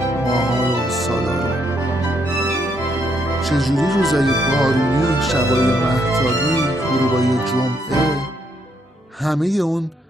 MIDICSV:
0, 0, Header, 1, 11, 480
1, 0, Start_track
1, 0, Key_signature, 0, "major"
1, 0, Tempo, 505476
1, 713, Time_signature, 2, 2, 24, 8
1, 5989, Tempo, 540054
1, 8825, End_track
2, 0, Start_track
2, 0, Title_t, "Violin section"
2, 0, Program_c, 0, 48
2, 8, Note_on_c, 0, 79, 59
2, 83, Note_off_c, 0, 79, 0
2, 250, Note_on_c, 0, 84, 58
2, 477, Note_off_c, 0, 84, 0
2, 493, Note_on_c, 0, 83, 72
2, 719, Note_off_c, 0, 83, 0
2, 722, Note_on_c, 0, 81, 58
2, 1441, Note_off_c, 0, 81, 0
2, 1923, Note_on_c, 0, 83, 55
2, 1999, Note_off_c, 0, 83, 0
2, 2162, Note_on_c, 0, 88, 67
2, 2394, Note_off_c, 0, 88, 0
2, 2403, Note_on_c, 0, 86, 60
2, 2635, Note_off_c, 0, 86, 0
2, 2635, Note_on_c, 0, 84, 57
2, 3329, Note_off_c, 0, 84, 0
2, 3815, Note_on_c, 0, 83, 64
2, 3891, Note_off_c, 0, 83, 0
2, 4046, Note_on_c, 0, 86, 78
2, 4283, Note_off_c, 0, 86, 0
2, 4290, Note_on_c, 0, 84, 61
2, 4531, Note_off_c, 0, 84, 0
2, 4775, Note_on_c, 0, 81, 70
2, 5000, Note_off_c, 0, 81, 0
2, 5024, Note_on_c, 0, 88, 80
2, 5261, Note_off_c, 0, 88, 0
2, 5271, Note_on_c, 0, 86, 65
2, 5507, Note_off_c, 0, 86, 0
2, 5754, Note_on_c, 0, 84, 70
2, 5976, Note_off_c, 0, 84, 0
2, 5978, Note_on_c, 0, 89, 81
2, 6212, Note_off_c, 0, 89, 0
2, 6216, Note_on_c, 0, 86, 71
2, 6287, Note_off_c, 0, 86, 0
2, 6448, Note_on_c, 0, 84, 57
2, 6676, Note_on_c, 0, 83, 56
2, 6679, Note_off_c, 0, 84, 0
2, 6923, Note_off_c, 0, 83, 0
2, 6941, Note_on_c, 0, 83, 55
2, 7422, Note_off_c, 0, 83, 0
2, 7435, Note_on_c, 0, 84, 50
2, 7698, Note_off_c, 0, 84, 0
2, 8825, End_track
3, 0, Start_track
3, 0, Title_t, "Oboe"
3, 0, Program_c, 1, 68
3, 241, Note_on_c, 1, 76, 59
3, 1203, Note_on_c, 1, 77, 50
3, 1217, Note_off_c, 1, 76, 0
3, 1443, Note_on_c, 1, 79, 51
3, 1457, Note_off_c, 1, 77, 0
3, 1674, Note_off_c, 1, 79, 0
3, 1680, Note_on_c, 1, 81, 53
3, 1914, Note_off_c, 1, 81, 0
3, 1925, Note_on_c, 1, 79, 50
3, 2148, Note_off_c, 1, 79, 0
3, 2154, Note_on_c, 1, 74, 51
3, 2620, Note_off_c, 1, 74, 0
3, 2629, Note_on_c, 1, 76, 47
3, 2852, Note_off_c, 1, 76, 0
3, 2858, Note_on_c, 1, 72, 46
3, 3098, Note_on_c, 1, 76, 52
3, 3112, Note_off_c, 1, 72, 0
3, 3330, Note_off_c, 1, 76, 0
3, 3336, Note_on_c, 1, 79, 49
3, 3443, Note_off_c, 1, 79, 0
3, 3567, Note_on_c, 1, 81, 65
3, 3804, Note_on_c, 1, 79, 61
3, 3818, Note_off_c, 1, 81, 0
3, 4529, Note_on_c, 1, 81, 66
3, 4543, Note_off_c, 1, 79, 0
3, 4768, Note_on_c, 1, 77, 61
3, 4782, Note_off_c, 1, 81, 0
3, 5008, Note_off_c, 1, 77, 0
3, 5014, Note_on_c, 1, 76, 73
3, 6629, Note_off_c, 1, 76, 0
3, 6931, Note_on_c, 1, 74, 38
3, 7162, Note_off_c, 1, 74, 0
3, 7416, Note_on_c, 1, 72, 49
3, 7620, Note_off_c, 1, 72, 0
3, 8825, End_track
4, 0, Start_track
4, 0, Title_t, "Flute"
4, 0, Program_c, 2, 73
4, 0, Note_on_c, 2, 79, 49
4, 709, Note_on_c, 2, 74, 49
4, 723, Note_off_c, 2, 79, 0
4, 2630, Note_off_c, 2, 74, 0
4, 2638, Note_on_c, 2, 76, 49
4, 3361, Note_off_c, 2, 76, 0
4, 3576, Note_on_c, 2, 76, 46
4, 4016, Note_off_c, 2, 76, 0
4, 4050, Note_on_c, 2, 76, 59
4, 4531, Note_on_c, 2, 74, 60
4, 4545, Note_off_c, 2, 76, 0
4, 5016, Note_off_c, 2, 74, 0
4, 5020, Note_on_c, 2, 74, 57
4, 5503, Note_on_c, 2, 76, 59
4, 5517, Note_off_c, 2, 74, 0
4, 5993, Note_on_c, 2, 74, 57
4, 6006, Note_off_c, 2, 76, 0
4, 6443, Note_on_c, 2, 76, 53
4, 6457, Note_off_c, 2, 74, 0
4, 6924, Note_on_c, 2, 77, 43
4, 6937, Note_off_c, 2, 76, 0
4, 7176, Note_off_c, 2, 77, 0
4, 7418, Note_on_c, 2, 79, 44
4, 7689, Note_off_c, 2, 79, 0
4, 8825, End_track
5, 0, Start_track
5, 0, Title_t, "Clarinet"
5, 0, Program_c, 3, 71
5, 0, Note_on_c, 3, 72, 44
5, 680, Note_off_c, 3, 72, 0
5, 720, Note_on_c, 3, 69, 48
5, 1677, Note_on_c, 3, 67, 46
5, 1691, Note_off_c, 3, 69, 0
5, 3562, Note_off_c, 3, 67, 0
5, 3568, Note_on_c, 3, 67, 53
5, 4056, Note_on_c, 3, 69, 53
5, 4070, Note_off_c, 3, 67, 0
5, 4528, Note_off_c, 3, 69, 0
5, 4533, Note_on_c, 3, 69, 58
5, 5020, Note_on_c, 3, 71, 58
5, 5034, Note_off_c, 3, 69, 0
5, 5502, Note_on_c, 3, 69, 51
5, 5516, Note_off_c, 3, 71, 0
5, 5979, Note_off_c, 3, 69, 0
5, 5985, Note_on_c, 3, 69, 52
5, 6449, Note_on_c, 3, 67, 55
5, 6462, Note_off_c, 3, 69, 0
5, 6785, Note_off_c, 3, 67, 0
5, 6928, Note_on_c, 3, 67, 46
5, 7040, Note_off_c, 3, 67, 0
5, 7417, Note_on_c, 3, 64, 47
5, 7621, Note_off_c, 3, 64, 0
5, 8825, End_track
6, 0, Start_track
6, 0, Title_t, "Violin section"
6, 0, Program_c, 4, 48
6, 14, Note_on_c, 4, 64, 37
6, 14, Note_on_c, 4, 72, 34
6, 124, Note_off_c, 4, 64, 0
6, 124, Note_off_c, 4, 72, 0
6, 133, Note_on_c, 4, 76, 36
6, 135, Note_on_c, 4, 67, 35
6, 243, Note_off_c, 4, 76, 0
6, 244, Note_off_c, 4, 67, 0
6, 251, Note_on_c, 4, 72, 42
6, 252, Note_on_c, 4, 64, 41
6, 354, Note_off_c, 4, 72, 0
6, 355, Note_off_c, 4, 64, 0
6, 364, Note_on_c, 4, 76, 39
6, 366, Note_on_c, 4, 67, 42
6, 478, Note_off_c, 4, 76, 0
6, 479, Note_off_c, 4, 67, 0
6, 485, Note_on_c, 4, 72, 43
6, 487, Note_on_c, 4, 64, 38
6, 599, Note_off_c, 4, 72, 0
6, 600, Note_off_c, 4, 64, 0
6, 611, Note_on_c, 4, 76, 38
6, 619, Note_on_c, 4, 67, 39
6, 722, Note_off_c, 4, 76, 0
6, 726, Note_off_c, 4, 67, 0
6, 731, Note_on_c, 4, 62, 41
6, 732, Note_on_c, 4, 69, 44
6, 835, Note_off_c, 4, 62, 0
6, 836, Note_off_c, 4, 69, 0
6, 849, Note_on_c, 4, 65, 40
6, 851, Note_on_c, 4, 74, 38
6, 962, Note_off_c, 4, 65, 0
6, 963, Note_off_c, 4, 74, 0
6, 971, Note_on_c, 4, 62, 33
6, 975, Note_on_c, 4, 69, 37
6, 1083, Note_off_c, 4, 62, 0
6, 1086, Note_off_c, 4, 69, 0
6, 1100, Note_on_c, 4, 65, 37
6, 1100, Note_on_c, 4, 74, 35
6, 1208, Note_off_c, 4, 65, 0
6, 1208, Note_off_c, 4, 74, 0
6, 1224, Note_on_c, 4, 62, 42
6, 1225, Note_on_c, 4, 69, 38
6, 1323, Note_off_c, 4, 62, 0
6, 1323, Note_off_c, 4, 69, 0
6, 1341, Note_on_c, 4, 65, 37
6, 1345, Note_on_c, 4, 74, 40
6, 1448, Note_on_c, 4, 62, 38
6, 1449, Note_off_c, 4, 65, 0
6, 1451, Note_off_c, 4, 74, 0
6, 1455, Note_on_c, 4, 69, 37
6, 1562, Note_off_c, 4, 62, 0
6, 1566, Note_off_c, 4, 69, 0
6, 1569, Note_on_c, 4, 74, 35
6, 1575, Note_on_c, 4, 65, 37
6, 1678, Note_off_c, 4, 65, 0
6, 1680, Note_off_c, 4, 74, 0
6, 1689, Note_on_c, 4, 65, 41
6, 1691, Note_on_c, 4, 74, 44
6, 1795, Note_off_c, 4, 65, 0
6, 1796, Note_off_c, 4, 74, 0
6, 1801, Note_on_c, 4, 67, 40
6, 1802, Note_on_c, 4, 71, 40
6, 1920, Note_off_c, 4, 67, 0
6, 1920, Note_off_c, 4, 71, 0
6, 1924, Note_on_c, 4, 74, 35
6, 1929, Note_on_c, 4, 65, 35
6, 2041, Note_off_c, 4, 74, 0
6, 2044, Note_off_c, 4, 65, 0
6, 2049, Note_on_c, 4, 71, 37
6, 2050, Note_on_c, 4, 67, 34
6, 2163, Note_on_c, 4, 65, 38
6, 2164, Note_off_c, 4, 71, 0
6, 2165, Note_off_c, 4, 67, 0
6, 2166, Note_on_c, 4, 74, 38
6, 2272, Note_off_c, 4, 65, 0
6, 2274, Note_off_c, 4, 74, 0
6, 2278, Note_on_c, 4, 67, 37
6, 2281, Note_on_c, 4, 71, 39
6, 2397, Note_off_c, 4, 67, 0
6, 2398, Note_off_c, 4, 71, 0
6, 2401, Note_on_c, 4, 74, 41
6, 2403, Note_on_c, 4, 65, 41
6, 2517, Note_off_c, 4, 74, 0
6, 2517, Note_on_c, 4, 67, 37
6, 2518, Note_off_c, 4, 65, 0
6, 2519, Note_on_c, 4, 71, 38
6, 2633, Note_off_c, 4, 67, 0
6, 2634, Note_off_c, 4, 71, 0
6, 2634, Note_on_c, 4, 64, 42
6, 2636, Note_on_c, 4, 72, 43
6, 2742, Note_off_c, 4, 64, 0
6, 2743, Note_off_c, 4, 72, 0
6, 2748, Note_on_c, 4, 76, 40
6, 2751, Note_on_c, 4, 67, 38
6, 2866, Note_off_c, 4, 76, 0
6, 2868, Note_off_c, 4, 67, 0
6, 2872, Note_on_c, 4, 72, 38
6, 2874, Note_on_c, 4, 64, 36
6, 2982, Note_on_c, 4, 67, 38
6, 2986, Note_on_c, 4, 76, 37
6, 2988, Note_off_c, 4, 72, 0
6, 2989, Note_off_c, 4, 64, 0
6, 3096, Note_on_c, 4, 64, 42
6, 3103, Note_off_c, 4, 67, 0
6, 3104, Note_off_c, 4, 76, 0
6, 3104, Note_on_c, 4, 72, 44
6, 3211, Note_off_c, 4, 64, 0
6, 3215, Note_off_c, 4, 72, 0
6, 3226, Note_on_c, 4, 67, 44
6, 3226, Note_on_c, 4, 76, 43
6, 3343, Note_off_c, 4, 67, 0
6, 3343, Note_off_c, 4, 76, 0
6, 3351, Note_on_c, 4, 72, 39
6, 3353, Note_on_c, 4, 64, 40
6, 3463, Note_on_c, 4, 76, 38
6, 3465, Note_off_c, 4, 72, 0
6, 3465, Note_on_c, 4, 67, 39
6, 3466, Note_off_c, 4, 64, 0
6, 3567, Note_off_c, 4, 67, 0
6, 3568, Note_off_c, 4, 76, 0
6, 3578, Note_on_c, 4, 67, 45
6, 3579, Note_on_c, 4, 76, 44
6, 4017, Note_off_c, 4, 67, 0
6, 4018, Note_off_c, 4, 76, 0
6, 4051, Note_on_c, 4, 69, 49
6, 4060, Note_on_c, 4, 72, 51
6, 4532, Note_off_c, 4, 69, 0
6, 4536, Note_off_c, 4, 72, 0
6, 4537, Note_on_c, 4, 74, 53
6, 4543, Note_on_c, 4, 69, 55
6, 5012, Note_off_c, 4, 69, 0
6, 5019, Note_off_c, 4, 74, 0
6, 5020, Note_on_c, 4, 76, 52
6, 5024, Note_on_c, 4, 71, 56
6, 5502, Note_off_c, 4, 76, 0
6, 5504, Note_off_c, 4, 71, 0
6, 5509, Note_on_c, 4, 69, 54
6, 5513, Note_on_c, 4, 76, 55
6, 5985, Note_off_c, 4, 76, 0
6, 5988, Note_off_c, 4, 69, 0
6, 5997, Note_on_c, 4, 74, 52
6, 5999, Note_on_c, 4, 69, 52
6, 6445, Note_off_c, 4, 69, 0
6, 6452, Note_off_c, 4, 74, 0
6, 6456, Note_on_c, 4, 72, 47
6, 6459, Note_on_c, 4, 67, 47
6, 6923, Note_off_c, 4, 67, 0
6, 6931, Note_off_c, 4, 72, 0
6, 6943, Note_on_c, 4, 74, 42
6, 6948, Note_on_c, 4, 67, 44
6, 7019, Note_off_c, 4, 67, 0
6, 7242, Note_off_c, 4, 74, 0
6, 7428, Note_on_c, 4, 67, 47
6, 7429, Note_on_c, 4, 72, 46
6, 7694, Note_off_c, 4, 67, 0
6, 7694, Note_off_c, 4, 72, 0
6, 8825, End_track
7, 0, Start_track
7, 0, Title_t, "French horn section"
7, 0, Program_c, 5, 60
7, 0, Note_on_c, 5, 60, 52
7, 0, Note_on_c, 5, 64, 52
7, 679, Note_off_c, 5, 64, 0
7, 680, Note_off_c, 5, 60, 0
7, 696, Note_on_c, 5, 62, 52
7, 702, Note_on_c, 5, 57, 52
7, 2589, Note_off_c, 5, 57, 0
7, 2624, Note_off_c, 5, 62, 0
7, 2644, Note_on_c, 5, 55, 51
7, 2645, Note_on_c, 5, 64, 57
7, 3576, Note_off_c, 5, 55, 0
7, 3587, Note_on_c, 5, 55, 51
7, 4500, Note_off_c, 5, 64, 0
7, 4517, Note_off_c, 5, 55, 0
7, 4531, Note_on_c, 5, 62, 53
7, 4532, Note_on_c, 5, 53, 56
7, 5014, Note_on_c, 5, 59, 56
7, 5016, Note_off_c, 5, 62, 0
7, 5497, Note_on_c, 5, 52, 55
7, 5498, Note_off_c, 5, 59, 0
7, 5500, Note_off_c, 5, 53, 0
7, 5501, Note_on_c, 5, 60, 56
7, 5831, Note_off_c, 5, 52, 0
7, 5831, Note_off_c, 5, 60, 0
7, 5978, Note_on_c, 5, 62, 55
7, 5982, Note_on_c, 5, 53, 52
7, 6434, Note_off_c, 5, 62, 0
7, 6445, Note_off_c, 5, 53, 0
7, 6450, Note_on_c, 5, 60, 51
7, 6456, Note_on_c, 5, 52, 51
7, 6918, Note_off_c, 5, 60, 0
7, 6926, Note_on_c, 5, 53, 43
7, 6930, Note_on_c, 5, 62, 46
7, 6931, Note_off_c, 5, 52, 0
7, 7177, Note_off_c, 5, 53, 0
7, 7179, Note_off_c, 5, 62, 0
7, 7421, Note_on_c, 5, 55, 50
7, 7421, Note_on_c, 5, 64, 49
7, 7623, Note_off_c, 5, 55, 0
7, 7623, Note_off_c, 5, 64, 0
7, 8825, End_track
8, 0, Start_track
8, 0, Title_t, "Viola section"
8, 0, Program_c, 6, 48
8, 0, Note_on_c, 6, 55, 40
8, 0, Note_on_c, 6, 64, 41
8, 113, Note_off_c, 6, 64, 0
8, 114, Note_off_c, 6, 55, 0
8, 114, Note_on_c, 6, 52, 40
8, 118, Note_on_c, 6, 60, 43
8, 233, Note_off_c, 6, 52, 0
8, 235, Note_off_c, 6, 60, 0
8, 236, Note_on_c, 6, 55, 42
8, 236, Note_on_c, 6, 64, 42
8, 346, Note_off_c, 6, 55, 0
8, 346, Note_off_c, 6, 64, 0
8, 360, Note_on_c, 6, 52, 38
8, 364, Note_on_c, 6, 60, 38
8, 476, Note_off_c, 6, 52, 0
8, 478, Note_off_c, 6, 60, 0
8, 482, Note_on_c, 6, 55, 37
8, 484, Note_on_c, 6, 64, 38
8, 590, Note_on_c, 6, 60, 35
8, 592, Note_on_c, 6, 52, 36
8, 597, Note_off_c, 6, 55, 0
8, 599, Note_off_c, 6, 64, 0
8, 712, Note_off_c, 6, 60, 0
8, 713, Note_off_c, 6, 52, 0
8, 718, Note_on_c, 6, 53, 43
8, 719, Note_on_c, 6, 62, 36
8, 828, Note_off_c, 6, 53, 0
8, 829, Note_off_c, 6, 62, 0
8, 844, Note_on_c, 6, 65, 36
8, 845, Note_on_c, 6, 57, 37
8, 960, Note_off_c, 6, 57, 0
8, 960, Note_off_c, 6, 65, 0
8, 967, Note_on_c, 6, 53, 41
8, 969, Note_on_c, 6, 62, 40
8, 1081, Note_on_c, 6, 65, 40
8, 1082, Note_off_c, 6, 53, 0
8, 1082, Note_on_c, 6, 57, 37
8, 1083, Note_off_c, 6, 62, 0
8, 1199, Note_off_c, 6, 57, 0
8, 1199, Note_off_c, 6, 65, 0
8, 1204, Note_on_c, 6, 62, 44
8, 1205, Note_on_c, 6, 53, 43
8, 1312, Note_off_c, 6, 62, 0
8, 1313, Note_off_c, 6, 53, 0
8, 1319, Note_on_c, 6, 57, 39
8, 1321, Note_on_c, 6, 65, 40
8, 1429, Note_on_c, 6, 53, 35
8, 1429, Note_on_c, 6, 62, 35
8, 1438, Note_off_c, 6, 57, 0
8, 1439, Note_off_c, 6, 65, 0
8, 1547, Note_on_c, 6, 65, 36
8, 1549, Note_on_c, 6, 57, 36
8, 1553, Note_off_c, 6, 53, 0
8, 1553, Note_off_c, 6, 62, 0
8, 1672, Note_off_c, 6, 57, 0
8, 1672, Note_off_c, 6, 65, 0
8, 1674, Note_on_c, 6, 62, 39
8, 1676, Note_on_c, 6, 53, 42
8, 1787, Note_off_c, 6, 62, 0
8, 1788, Note_off_c, 6, 53, 0
8, 1794, Note_on_c, 6, 55, 38
8, 1795, Note_on_c, 6, 59, 36
8, 1915, Note_on_c, 6, 62, 38
8, 1916, Note_off_c, 6, 55, 0
8, 1916, Note_off_c, 6, 59, 0
8, 1916, Note_on_c, 6, 53, 35
8, 2030, Note_on_c, 6, 55, 39
8, 2031, Note_on_c, 6, 59, 39
8, 2037, Note_off_c, 6, 53, 0
8, 2037, Note_off_c, 6, 62, 0
8, 2155, Note_off_c, 6, 55, 0
8, 2155, Note_off_c, 6, 59, 0
8, 2156, Note_on_c, 6, 53, 43
8, 2157, Note_on_c, 6, 62, 42
8, 2269, Note_off_c, 6, 53, 0
8, 2269, Note_off_c, 6, 62, 0
8, 2290, Note_on_c, 6, 59, 40
8, 2291, Note_on_c, 6, 55, 34
8, 2402, Note_on_c, 6, 53, 39
8, 2403, Note_off_c, 6, 59, 0
8, 2404, Note_off_c, 6, 55, 0
8, 2404, Note_on_c, 6, 62, 37
8, 2517, Note_off_c, 6, 53, 0
8, 2518, Note_off_c, 6, 62, 0
8, 2523, Note_on_c, 6, 59, 36
8, 2525, Note_on_c, 6, 55, 34
8, 2636, Note_off_c, 6, 59, 0
8, 2637, Note_off_c, 6, 55, 0
8, 2644, Note_on_c, 6, 52, 45
8, 2649, Note_on_c, 6, 64, 42
8, 2748, Note_off_c, 6, 52, 0
8, 2750, Note_off_c, 6, 64, 0
8, 2764, Note_on_c, 6, 55, 35
8, 2767, Note_on_c, 6, 60, 36
8, 2874, Note_off_c, 6, 55, 0
8, 2874, Note_on_c, 6, 52, 39
8, 2875, Note_on_c, 6, 64, 40
8, 2876, Note_off_c, 6, 60, 0
8, 2989, Note_off_c, 6, 52, 0
8, 2990, Note_off_c, 6, 64, 0
8, 2997, Note_on_c, 6, 60, 40
8, 3001, Note_on_c, 6, 55, 41
8, 3110, Note_off_c, 6, 60, 0
8, 3111, Note_on_c, 6, 52, 48
8, 3112, Note_off_c, 6, 55, 0
8, 3112, Note_on_c, 6, 64, 46
8, 3218, Note_off_c, 6, 52, 0
8, 3219, Note_off_c, 6, 64, 0
8, 3233, Note_on_c, 6, 55, 42
8, 3233, Note_on_c, 6, 60, 41
8, 3340, Note_on_c, 6, 52, 37
8, 3341, Note_on_c, 6, 64, 40
8, 3347, Note_off_c, 6, 55, 0
8, 3347, Note_off_c, 6, 60, 0
8, 3454, Note_on_c, 6, 55, 36
8, 3459, Note_off_c, 6, 52, 0
8, 3459, Note_off_c, 6, 64, 0
8, 3460, Note_on_c, 6, 60, 41
8, 3571, Note_off_c, 6, 55, 0
8, 3577, Note_off_c, 6, 60, 0
8, 3580, Note_on_c, 6, 64, 47
8, 3582, Note_on_c, 6, 55, 43
8, 3658, Note_off_c, 6, 55, 0
8, 3818, Note_on_c, 6, 52, 55
8, 3894, Note_off_c, 6, 52, 0
8, 4018, Note_off_c, 6, 64, 0
8, 4054, Note_on_c, 6, 67, 54
8, 4055, Note_on_c, 6, 52, 53
8, 4524, Note_off_c, 6, 52, 0
8, 4531, Note_on_c, 6, 65, 51
8, 4532, Note_on_c, 6, 53, 51
8, 4533, Note_off_c, 6, 67, 0
8, 4770, Note_on_c, 6, 62, 55
8, 4773, Note_off_c, 6, 65, 0
8, 5007, Note_off_c, 6, 53, 0
8, 5009, Note_on_c, 6, 59, 59
8, 5011, Note_on_c, 6, 55, 60
8, 5014, Note_off_c, 6, 62, 0
8, 5496, Note_off_c, 6, 59, 0
8, 5497, Note_off_c, 6, 55, 0
8, 5498, Note_on_c, 6, 60, 47
8, 5501, Note_on_c, 6, 52, 50
8, 5577, Note_off_c, 6, 52, 0
8, 5741, Note_on_c, 6, 52, 53
8, 5817, Note_off_c, 6, 52, 0
8, 5977, Note_off_c, 6, 60, 0
8, 5986, Note_on_c, 6, 62, 54
8, 5990, Note_on_c, 6, 53, 51
8, 6440, Note_off_c, 6, 53, 0
8, 6447, Note_off_c, 6, 62, 0
8, 6449, Note_on_c, 6, 64, 46
8, 6455, Note_on_c, 6, 52, 43
8, 6924, Note_on_c, 6, 55, 44
8, 6926, Note_on_c, 6, 62, 46
8, 6927, Note_off_c, 6, 64, 0
8, 6930, Note_off_c, 6, 52, 0
8, 7232, Note_off_c, 6, 55, 0
8, 7233, Note_off_c, 6, 62, 0
8, 7425, Note_on_c, 6, 55, 47
8, 7426, Note_on_c, 6, 64, 41
8, 7692, Note_off_c, 6, 55, 0
8, 7693, Note_off_c, 6, 64, 0
8, 8825, End_track
9, 0, Start_track
9, 0, Title_t, "Bassoon"
9, 0, Program_c, 7, 70
9, 0, Note_on_c, 7, 52, 50
9, 718, Note_on_c, 7, 53, 49
9, 732, Note_off_c, 7, 52, 0
9, 1672, Note_off_c, 7, 53, 0
9, 1677, Note_on_c, 7, 55, 49
9, 3540, Note_off_c, 7, 55, 0
9, 3580, Note_on_c, 7, 55, 53
9, 4019, Note_off_c, 7, 55, 0
9, 4054, Note_on_c, 7, 55, 52
9, 4533, Note_on_c, 7, 53, 56
9, 4547, Note_off_c, 7, 55, 0
9, 4879, Note_off_c, 7, 53, 0
9, 5024, Note_on_c, 7, 53, 59
9, 5494, Note_off_c, 7, 53, 0
9, 5508, Note_on_c, 7, 52, 57
9, 5988, Note_on_c, 7, 53, 50
9, 6001, Note_off_c, 7, 52, 0
9, 6449, Note_on_c, 7, 55, 54
9, 6462, Note_off_c, 7, 53, 0
9, 6917, Note_off_c, 7, 55, 0
9, 6922, Note_on_c, 7, 55, 45
9, 7170, Note_off_c, 7, 55, 0
9, 7423, Note_on_c, 7, 55, 48
9, 7624, Note_off_c, 7, 55, 0
9, 8825, End_track
10, 0, Start_track
10, 0, Title_t, "Cello section"
10, 0, Program_c, 8, 48
10, 0, Note_on_c, 8, 48, 49
10, 677, Note_off_c, 8, 48, 0
10, 712, Note_on_c, 8, 41, 53
10, 2632, Note_off_c, 8, 41, 0
10, 2635, Note_on_c, 8, 40, 49
10, 3567, Note_off_c, 8, 40, 0
10, 3578, Note_on_c, 8, 40, 53
10, 4017, Note_off_c, 8, 40, 0
10, 4052, Note_on_c, 8, 45, 54
10, 4532, Note_off_c, 8, 45, 0
10, 4534, Note_on_c, 8, 38, 55
10, 5014, Note_on_c, 8, 43, 55
10, 5017, Note_off_c, 8, 38, 0
10, 5497, Note_on_c, 8, 45, 55
10, 5498, Note_off_c, 8, 43, 0
10, 5977, Note_off_c, 8, 45, 0
10, 5984, Note_on_c, 8, 41, 54
10, 6445, Note_on_c, 8, 43, 49
10, 6446, Note_off_c, 8, 41, 0
10, 6914, Note_off_c, 8, 43, 0
10, 6925, Note_on_c, 8, 43, 47
10, 6996, Note_off_c, 8, 43, 0
10, 7426, Note_on_c, 8, 48, 49
10, 7693, Note_off_c, 8, 48, 0
10, 8825, End_track
11, 0, Start_track
11, 0, Title_t, "Double bass section"
11, 0, Program_c, 10, 48
11, 0, Note_on_c, 10, 36, 48
11, 677, Note_off_c, 10, 36, 0
11, 718, Note_on_c, 10, 29, 47
11, 2627, Note_on_c, 10, 28, 49
11, 2634, Note_off_c, 10, 29, 0
11, 3569, Note_off_c, 10, 28, 0
11, 3581, Note_on_c, 10, 28, 51
11, 4019, Note_off_c, 10, 28, 0
11, 4049, Note_on_c, 10, 33, 55
11, 4527, Note_on_c, 10, 38, 56
11, 4531, Note_off_c, 10, 33, 0
11, 5009, Note_on_c, 10, 31, 60
11, 5014, Note_off_c, 10, 38, 0
11, 5496, Note_off_c, 10, 31, 0
11, 5502, Note_on_c, 10, 33, 59
11, 5979, Note_off_c, 10, 33, 0
11, 5979, Note_on_c, 10, 29, 62
11, 6440, Note_on_c, 10, 31, 54
11, 6444, Note_off_c, 10, 29, 0
11, 6915, Note_off_c, 10, 31, 0
11, 6926, Note_on_c, 10, 31, 47
11, 6997, Note_off_c, 10, 31, 0
11, 7423, Note_on_c, 10, 36, 55
11, 7691, Note_off_c, 10, 36, 0
11, 8825, End_track
0, 0, End_of_file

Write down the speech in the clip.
ماه ها رو سالا رو. چجوری روزای بارونی شبای محتابی غروبای جمعه همه اون